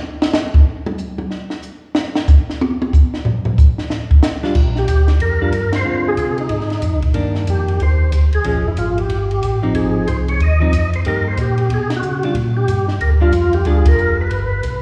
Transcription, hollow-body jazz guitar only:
4.43 G3 D4 F4
5.41 G3 D4 F4
5.84 D3 G#3 C4 F4
7.14 D#3 A#3 D4
8.44 F3 G#3 C#4
9.62 F3 C4 D#4
10.60 F3 C4 D#4
11.06 A#3 D#4 G4
12.24 G3 D4 F4
13.20 G3 D4 F4
13.66 G3 D4 F4

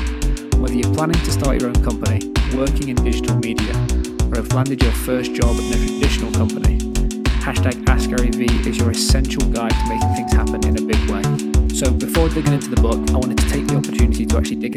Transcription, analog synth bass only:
0.22 F#1
0.52 G1
0.83 G2
1.13 G1
1.29 G2
1.44 G1
1.75 G1
2.05 G2
2.36 G1
2.67 A1
2.97 B1
3.28 B2
3.58 B1
3.74 B2
3.89 B1
4.20 B1
4.50 B2
5.42 F#1
5.73 F#1
6.03 F#1
6.34 F#2
6.64 F#1
6.95 F#1
7.26 F#1
7.56 F#2
7.87 F#1
8.18 F#1
8.48 F#1
8.79 F#2
9.09 F#1
9.40 F#1
9.71 F#1
10.01 F#2
10.32 D2
10.63 D2
10.93 D2
11.24 D3
11.54 D2
11.85 D2
12.16 D2
12.46 D3
12.77 D2
13.07 D2
13.38 D2
13.68 D3
13.99 D2
14.30 D2

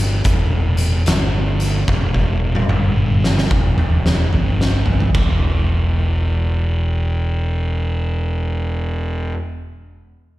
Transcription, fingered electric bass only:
Already playing: G1
0.25 E1
1.06 G1
1.88 E1
2.68 G1
3.51 E1
4.33 G1
5.14 E1

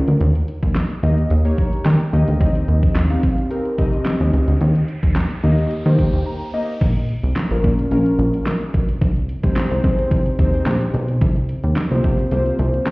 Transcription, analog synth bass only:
0.08 D2
0.21 D#2
0.63 D#2
1.03 D#2
1.31 D#2
1.86 D#3
2.13 D#2
2.28 D2
2.41 D#2
2.68 D#2
2.96 D#2
3.78 C2
4.20 D#2
4.33 C#2
4.48 D2
4.61 D#2
5.03 D#2
5.44 D#2
5.86 D#3
5.99 D#2
6.13 D#2
6.81 A#1
7.23 C2
7.51 A#1
7.64 A#2
7.91 A#1
8.19 A#1
8.74 B1
9.01 C2
9.44 C2
9.71 C2
9.84 C3
10.11 C2
10.39 D#2
10.66 A#1
10.94 B1
11.21 C2
11.64 D#2
11.91 C2
12.04 C3
12.32 C2
12.59 C2

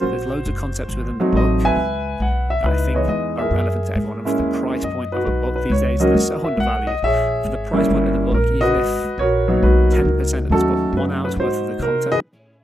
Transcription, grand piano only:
Already playing: F#4 C5
1.20 F#3 A3 C4 D#4
1.37 D#5
1.65 B4 E5 G#5
2.22 F#5
2.50 E5
2.66 D#4 E4 B4
2.94 E3 G#3 B3 C#5 D#5
3.09 D#5
3.38 G#4 A#4 E5
4.25 G#3 A#3 C#4 E4
4.84 D#5
5.12 D#4 F#4 B4
5.56 B4
5.71 C#5
6.00 F#3 A#3 C#4 D#4 F#4 A#4 D#5
6.44 E5
6.60 F#5
6.87 D#5
7.04 G#4 C#5 E5
7.73 G3 A#3 C#4 E4
8.34 A#4
8.61 F#4 B4 D#5
9.19 F#4 A#4 C#5
9.48 F#3 A#3 B3 D#4
9.63 D#4 F#4 B4
9.92 D#4 F#4 A#4
10.51 F#3 A3 C#4 D#4 F#4 A4
10.97 B4
11.25 B4
11.40 D#4 F#4 C5
11.82 A#4
12.12 G#4 B4 D#5

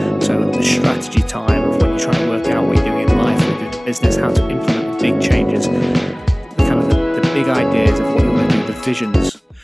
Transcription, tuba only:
Already playing: G#1
0.21 G#1
0.53 F#1
1.48 E1
2.30 F#1
2.45 F#1
3.08 G#1
4.04 F#1
4.85 G#1
5.00 G#1
5.31 G#1
5.64 F#1
6.59 E1
7.41 F#1
7.55 F#1
8.19 G#1
9.14 F#1

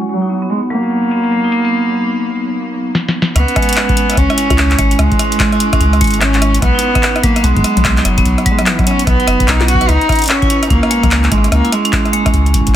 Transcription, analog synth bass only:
3.36 C#2
4.17 C#2
4.50 C#2
4.79 G#1
4.99 C#2
5.81 C#2
6.01 G#1
6.62 B1
7.44 B1
7.77 B1
8.05 F#1
8.26 B1
9.07 B1
9.28 F#1
9.40 F#1
9.48 B1
9.89 C#2
10.70 C#2
11.03 C#2
11.32 G#1
11.52 C#2
12.34 C#2
12.54 G#1

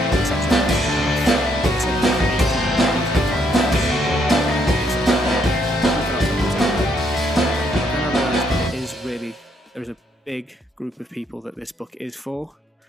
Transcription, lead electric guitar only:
Already playing: C5
0.12 D4 D5
0.31 E4 E5
0.51 D4 D5
0.69 E4 E5
0.89 D4 D5
1.07 D4 D5
1.46 E4 E5
1.64 F#4 F#5
1.83 D#4 D#5
2.20 D#4 D#5
2.38 C4 C5
2.57 C4 C5
3.15 D4 D5
3.32 E4 E5
3.91 F#4 F#5
4.29 D4 D5
4.49 D#4 D#5
4.88 D#4 D#5
5.44 C4 C5
5.62 C4 C5
6.18 D4 D5
6.38 E4 E5
6.47 E4 E5
6.56 F#4 F#5
6.85 G4 G5
6.94 F#4 F#5
7.14 E4 E5
7.52 D#4 D#5
8.50 E5

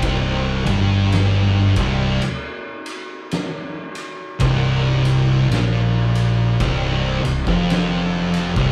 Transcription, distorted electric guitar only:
Already playing: C2
0.67 G2
1.77 C2
4.40 C2
5.50 A#2
6.60 C2
7.24 C2
7.48 F2
8.56 C2

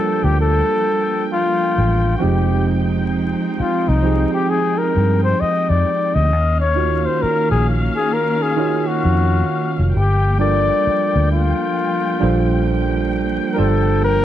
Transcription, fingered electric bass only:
0.24 D2
1.78 A1
2.23 F1
3.60 muted fingered electric bass stroke
3.88 C2
4.97 G2
5.42 muted fingered electric bass stroke
5.70 F2
6.16 D2
6.33 D#2
7.23 muted fingered electric bass stroke
7.52 A#1
9.05 F2
9.79 F1
9.96 G1
10.87 muted fingered electric bass stroke
11.15 D2
12.23 A#1
13.59 G1

